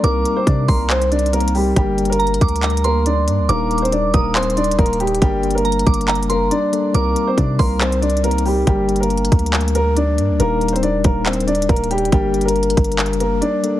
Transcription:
0.02 C2 G3 A#3 C4 D#4 A#4 D6, closed hi-hat
0.25 closed hi-hat
0.37 C4 C5
0.47 C3 D4 D5, kick, closed hi-hat
0.68 C2 A#3 A#4 C6, kick, open hi-hat
0.90 C4 C5, clap, closed hi-hat
1.02 closed hi-hat
1.11 D4 D5, closed hi-hat
1.19 closed hi-hat
1.26 closed hi-hat
1.32 G3 A#3 C4 D#4 A#4, closed hi-hat
1.40 closed hi-hat
1.48 closed hi-hat
1.55 G3 G4, open hi-hat
1.74 G1 G3 A#3 D4 G4 A#4, kick, closed hi-hat
1.98 closed hi-hat
2.05 closed hi-hat
2.10 A#3 A#4, closed hi-hat
2.19 A#5, closed hi-hat
2.27 closed hi-hat
2.34 closed hi-hat
2.41 D2 D6, kick, closed hi-hat
2.48 closed hi-hat
2.56 closed hi-hat
2.63 A#5, clap, closed hi-hat
2.70 closed hi-hat
2.77 closed hi-hat
2.84 A#3 A#4 C6, closed hi-hat
3.06 D4 D5, closed hi-hat
3.28 G2, closed hi-hat
3.39 D2
3.49 D#1 G3 A#3 D4 D#4 A#4 D6, closed hi-hat
3.71 closed hi-hat
3.78 closed hi-hat
3.82 C4 C5, closed hi-hat
3.92 D4 D5, closed hi-hat
4.14 D#1 A#3 A#4 D#6, kick, closed hi-hat
4.35 C4 C5 C6, clap, closed hi-hat
4.43 closed hi-hat
4.50 closed hi-hat
4.57 D4 D5, closed hi-hat
4.64 closed hi-hat
4.71 closed hi-hat
4.78 D#1 A#3 A#4, kick, closed hi-hat
4.86 closed hi-hat
4.93 closed hi-hat
5.00 G3 G4, closed hi-hat
5.07 closed hi-hat
5.15 closed hi-hat
5.21 G1 G3 A#3 D4 G4 A#4, kick, closed hi-hat
5.43 closed hi-hat
5.51 closed hi-hat
5.55 A#3 A#4, closed hi-hat
5.65 A#5, closed hi-hat
5.72 closed hi-hat
5.79 closed hi-hat
5.86 G1 D6, kick, closed hi-hat
5.94 closed hi-hat
6.01 closed hi-hat
6.08 A#5, clap, closed hi-hat
6.15 closed hi-hat
6.20 F#1, closed hi-hat
6.29 A#3 A#4 C6, closed hi-hat
6.51 D4 D5, closed hi-hat
6.72 G3 A#3 D4 A4, closed hi-hat
6.93 C2 G3 A#3 C4 D#4 A#4 D6, closed hi-hat
7.16 closed hi-hat
7.27 C4 C5
7.37 C3 D4 D5, kick, closed hi-hat
7.59 C2 A#3 A#4 C6, kick, open hi-hat
7.81 C4 C5, clap, closed hi-hat
7.92 closed hi-hat
8.02 D4 D5, closed hi-hat
8.10 closed hi-hat
8.17 closed hi-hat
8.23 G3 A#3 C4 D#4 A#4, closed hi-hat
8.31 closed hi-hat
8.38 closed hi-hat
8.46 G3 G4, open hi-hat
8.65 G1 G3 A#3 D4 G4 A#4, kick, closed hi-hat
8.89 closed hi-hat
8.96 closed hi-hat
9.00 A#3 A#4, closed hi-hat
9.10 closed hi-hat
9.17 closed hi-hat
9.25 closed hi-hat
9.32 D2, kick, closed hi-hat
9.39 closed hi-hat
9.46 closed hi-hat
9.53 clap, closed hi-hat
9.61 closed hi-hat
9.68 closed hi-hat
9.75 A#3 A#4, closed hi-hat
9.96 D4 D5, closed hi-hat
10.18 G2, closed hi-hat
10.30 D2
10.39 D#1 G3 A#3 D4 D#4 A#4, closed hi-hat
10.61 closed hi-hat
10.68 closed hi-hat
10.73 C4 C5, closed hi-hat
10.83 D4 D5, closed hi-hat
11.04 D#1 A#3 A#4, kick, closed hi-hat
11.26 C4 C5, clap, closed hi-hat
11.33 closed hi-hat
11.40 closed hi-hat
11.47 D4 D5, closed hi-hat
11.55 closed hi-hat
11.62 closed hi-hat
11.69 D#1 A#3 A#4, kick, closed hi-hat
11.76 closed hi-hat
11.84 closed hi-hat
11.91 G3 G4, closed hi-hat
11.98 closed hi-hat
12.05 closed hi-hat
12.11 G1 G3 A#3 D4 G4 A#4, kick, closed hi-hat
12.34 closed hi-hat
12.41 closed hi-hat
12.45 A#3 A#4, closed hi-hat
12.56 closed hi-hat
12.63 closed hi-hat
12.70 closed hi-hat
12.77 G1, kick, closed hi-hat
12.84 closed hi-hat
12.92 closed hi-hat
12.99 clap, closed hi-hat
13.06 closed hi-hat
13.10 F#1, closed hi-hat
13.20 A#3 A#4, closed hi-hat
13.41 D4 D5, closed hi-hat
13.63 G3 A#3 D4 A4, closed hi-hat

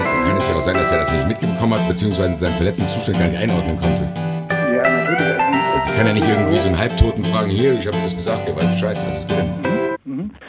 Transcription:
0.04 C3 G3 B3 E4 G4 C5
0.39 C3 G3 B3 E4 G4
0.74 C3 G3 B3 E4 G4 E5
1.07 C3 G3 B3 E4 G4
1.42 F3 C4 E4 A4
1.76 F3 C4 E4 A4
2.11 F3 C4 E4 A4
2.45 F3 C4 E4 A4
2.79 G2 D3 F3 B3 D4 G4
3.13 G2 D3 F3 B3 D4 G4
3.48 G2 D3 F3 B3 D4 G4
3.82 G2 D3 F3 B3 D4 G4
4.16 E3 B3 D4 G4
4.50 E3 B3 D4 G4 D5
4.84 E3 B3 D4 G4 E5
5.06 B4 G5
5.18 E3 B3 D4 G4
5.39 C5 A5
5.53 C3 G3 A#3 E4 G4 E5 A#5
5.87 C3 G3 A#3 E4 G4 A#4 G5
6.22 C3 G3 A#3 E4 G4 E5
6.55 C3 G3 A#3 E4 G4
6.89 F3 C4 E4 A4
7.23 F3 C4 E4 A4
7.58 F3 C4 E4 A4
7.92 F3 C4 E4 A4
8.26 G2 D3 F3 B3 D4 G4
8.60 G2 D3 F3 B3 D4 G4
8.94 G2 D3 F3 B3 D4 G4
9.29 G2 D3 F3 B3 D4 G4
9.63 C3 G3 B3 E4 G4 C5

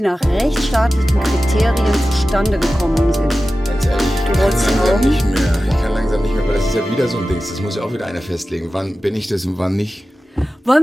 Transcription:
0.21 D1 F3 C4 D4 E4 F4 D5 E5 C6, kick, closed hi-hat
0.25 A4
0.40 closed hi-hat
0.57 snare, closed hi-hat
0.74 C2, closed hi-hat
0.91 closed hi-hat
1.08 kick, closed hi-hat
1.15 C4 D4 E4 F4
1.20 G4
1.26 snare, closed hi-hat
1.43 closed hi-hat
1.52 cross-stick
1.58 C4 D4 E4 F4, kick, closed hi-hat
1.62 G4
1.77 closed hi-hat
1.86 snare
1.94 snare, closed hi-hat
2.03 cross-stick
2.11 C2, open hi-hat
2.29 D1, closed hi-hat
2.46 D1, kick, closed hi-hat
2.62 C4 D4 E4 F4 D5, snare, closed hi-hat
2.72 kick
2.80 cross-stick, closed hi-hat
2.95 G1 A#3 D4 F4 G4 D5 F5 A5, kick, closed hi-hat
2.99 A4
3.14 closed hi-hat
3.31 snare, closed hi-hat
3.48 F1, closed hi-hat
3.66 closed hi-hat
3.83 kick, closed hi-hat
3.90 A#3 D4 F4 G4
3.94 A4
4.00 snare, closed hi-hat
4.17 closed hi-hat
4.26 cross-stick
4.32 A#3 D4 F4 G4, kick, closed hi-hat
4.37 A4
4.51 closed hi-hat
4.61 snare
4.69 snare, closed hi-hat
4.78 cross-stick
4.86 F1, open hi-hat
5.03 G1, closed hi-hat
5.20 kick, closed hi-hat
5.37 A1, snare, closed hi-hat
5.46 kick
5.54 cross-stick, closed hi-hat
5.68 D1 F3 C4 D4 E4 D5 E5 C6, kick
5.73 F4 A4

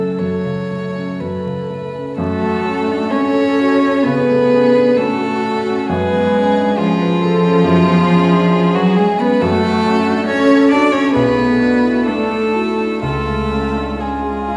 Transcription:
Already playing: F#2 C#3 F#3 A3 C#4 A4
0.19 F#2 C#5
0.45 C#3
0.71 A3
0.95 C#4
1.20 F#2 B4
1.46 C#3
1.70 A3
1.95 C#4
2.17 F#2 A3 F#4 A4
2.41 A3
2.65 C#4
2.88 D4
3.10 C#4 A4 C#5
3.35 A4
3.59 F#4
3.83 C#4
4.03 C#3 B3 G#4 B4
4.30 A3
4.51 C#4
4.74 D4
4.97 A3 C#4 F#4 A4
5.21 A4
5.44 F#4
5.67 C#4
5.89 F#2 G#3 G#4 B4
6.12 B3
6.35 C#4
6.58 D4
6.78 F3 C#4 F4 G#4
7.02 B4
7.21 G#4 A4
7.43 C#4
7.64 F#2 G#4
7.86 B3
8.09 C#4
8.31 D4
8.51 C#4
8.74 F#3 F#4 B4
8.96 G#3 G#4
9.18 B3 C#4 B4
9.41 F#2 A3 F#4 A4
9.63 A3
9.86 C#4
10.07 D4
10.27 C#4 A4 C#5
10.50 A4
10.71 D4 F#4 D5
10.92 C#4 C#5
11.14 B1 B3 G#4 B4
11.38 A3
11.60 D4 F#4
11.84 E4
12.05 A3 D4 A4
12.30 A4
12.53 E4 F#4
12.79 D4
13.02 C#2 A3 F4 A4
13.27 G#3
13.51 C#4
13.75 D4
13.98 G#3 C#4 F4 G#4
14.22 G#4
14.48 F4

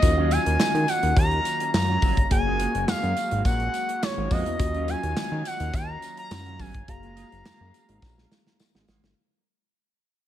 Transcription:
Already playing: D#5
0.02 D#2 D#3 F#3 A#3 C#4 F4 F#4 D#5 F5, kick, closed hi-hat, tambourine
0.17 F#3 C#4 F4
0.31 F#3 C#4 F4 G#5, closed hi-hat, tambourine
0.46 D#2, muted clean electric guitar stroke, closed hi-hat
0.59 D#3, muted clean electric guitar stroke, snare, clap, tambourine
0.74 D#3, muted clean electric guitar stroke, closed hi-hat
0.88 F#5, closed hi-hat, tambourine
1.03 D#2, muted clean electric guitar stroke, closed hi-hat
1.16 D#2 A#5, muted clean electric guitar stroke, kick, closed hi-hat, tambourine
1.31 muted clean electric guitar stroke, closed hi-hat
1.45 closed hi-hat, tambourine
1.60 muted clean electric guitar stroke, closed hi-hat
1.74 F#2 A#5, muted clean electric guitar stroke, snare, clap, tambourine
1.89 F#3 C#4 F4
2.02 G1 F#3 C#4 F#4, kick, open hi-hat, tambourine
2.17 muted clean electric guitar stroke, kick, closed hi-hat
2.30 F#1 F#3 G#3 A#3 F#4 G#4 G#5, muted clean electric guitar stroke, kick, closed hi-hat, tambourine
2.46 G#3 A#3 F4
2.59 G#3 A#3 F4, closed hi-hat
2.74 F#1, muted clean electric guitar stroke, closed hi-hat
2.88 F#2 F5, snare, clap, tambourine
3.03 F#2, muted clean electric guitar stroke, closed hi-hat
3.17 closed hi-hat, tambourine
3.31 G#1, muted clean electric guitar stroke, closed hi-hat
3.45 A#1 F#5, muted clean electric guitar stroke, kick, closed hi-hat, tambourine
3.60 muted clean electric guitar stroke, closed hi-hat
3.74 closed hi-hat, tambourine
3.89 muted clean electric guitar stroke, closed hi-hat
4.02 C#5, muted clean electric guitar stroke, snare, clap, tambourine
4.17 G#1 G#3 A#3 F4
4.30 F2 G#3 A#3 F#4 G#4 D#5 F5, kick, open hi-hat, tambourine
4.46 E2, muted clean electric guitar stroke, closed hi-hat
4.59 D#2 D#3 F#3 C#4 F4 F#4 D#5 F5, muted clean electric guitar stroke, kick, closed hi-hat, tambourine
4.74 F#3 C#4 F4, closed hi-hat
4.88 F#3 C#4 F4 G#5, closed hi-hat, tambourine
5.03 D#2, closed hi-hat
5.16 D#3, muted clean electric guitar stroke, snare, clap, tambourine
5.32 D#3, muted clean electric guitar stroke
5.45 F#5, closed hi-hat, tambourine
5.60 D#2, muted clean electric guitar stroke, closed hi-hat
5.74 D#2 A#5, muted clean electric guitar stroke, kick, closed hi-hat, tambourine
5.89 muted clean electric guitar stroke
6.02 closed hi-hat, tambourine
6.17 A#5, muted clean electric guitar stroke, closed hi-hat
6.31 F#2, snare, clap, tambourine
6.46 F#3 C#4 F4, closed hi-hat
6.59 G1 F#3 C#4 F#4 G#5, kick, open hi-hat, tambourine
6.74 muted clean electric guitar stroke, kick, closed hi-hat
6.88 F#1 C#3 G#3 A#3 F#4 G#4 F5 A#5, muted clean electric guitar stroke, kick, closed hi-hat
7.03 G#3 A#3 F4, closed hi-hat
7.16 G#3 A#3 F4, closed hi-hat, tambourine
7.32 F#1, closed hi-hat
7.45 F#2, snare, clap, tambourine
7.60 F#2, muted clean electric guitar stroke
7.74 closed hi-hat, tambourine
7.89 G#1, muted clean electric guitar stroke, closed hi-hat
8.02 A#1, muted clean electric guitar stroke, kick, snare, tambourine
8.17 muted clean electric guitar stroke, snare
8.31 snare, tambourine
8.46 muted clean electric guitar stroke, snare
8.60 snare, tambourine
8.75 G#1 G#3 A#3 F4, snare
8.88 G#1 G#3 A#3 F#4, snare, tambourine
9.03 G1, muted clean electric guitar stroke, snare

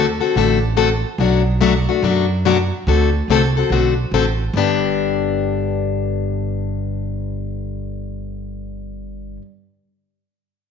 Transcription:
Already playing: D2
0.20 C4 F#4 A4
0.35 A1 D3 A3 C4 F#4 A4
0.77 D3 A3 C4 F#4 A4
1.18 B1 B2 F#3 A3 D4 F#4
1.61 B2 F#3 A3 D4 F#4
1.89 A3 D4 F#4
2.02 F#2 B2 F#3 A3 D4 F#4
2.45 B2 F#3 A3 D4 F#4
2.87 D2 D3 A3 C4 F#4 A4
3.28 C2 D3 A3 C4 F#4 A4
3.57 C4 F#4 A4
3.70 B1 D3 A3 C4 F#4 A4
4.12 A1 D3 A3 C4 F#4 A4
4.53 G1 G2 D3 B3 D4
4.58 G4

